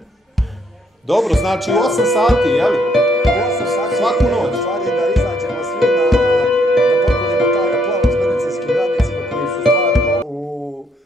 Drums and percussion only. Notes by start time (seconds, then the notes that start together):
0.38 kick
1.33 kick
2.29 kick
3.25 kick
4.20 kick
5.16 kick
6.12 kick
7.08 kick
8.04 kick
9.00 kick
9.95 kick